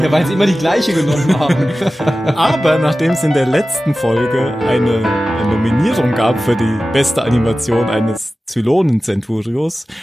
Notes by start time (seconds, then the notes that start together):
0.00 C3
0.23 D3 B4
0.44 E3
0.67 F#3 C5
0.89 E3
1.10 D3
1.33 C3
1.55 B2 D5
1.99 A2
2.44 C3 E5
2.65 C5
2.87 D5
3.09 E5
3.31 F#5
3.53 E5
3.75 D5
3.96 C5
4.16 B2 B4
4.39 A2
4.61 G2 A4
4.83 F#2
5.04 G2 E4 B4
5.27 E2
5.49 F#2
5.70 G2
5.91 B2 D4 D5
6.13 A2
6.35 G2
6.58 F#2
6.79 E2 C#4
7.26 D2
7.71 A2 E4 C#5
7.95 D4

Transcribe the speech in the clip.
ja, weil sie immer die gleiche genommen haben. Aber nachdem es in der letzten Folge eine äh, Nominierung gab für die beste Animation eines Zylonen-Centurios,